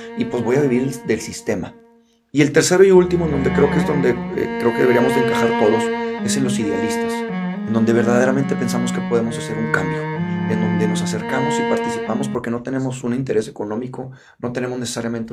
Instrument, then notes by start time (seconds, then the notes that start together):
cello
Already playing: A#3
2.95 D#2 F#3
4.34 A#3
6.18 G#3
6.62 A#3
7.33 F#3
7.55 G#3
8.40 F#3
9.27 D#3
10.16 G#2 F3
11.20 A#3
12.06 G#3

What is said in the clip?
y pues voy a vivir del sistema. Y el tercero y último, en donde creo que es donde eh, creo que deberíamos de encajar todos, es en los idealistas, en donde verdaderamente pensamos que podemos hacer un cambio en donde nos acercamos y participamos porque no tenemos un interés económico, no tenemos necesariamente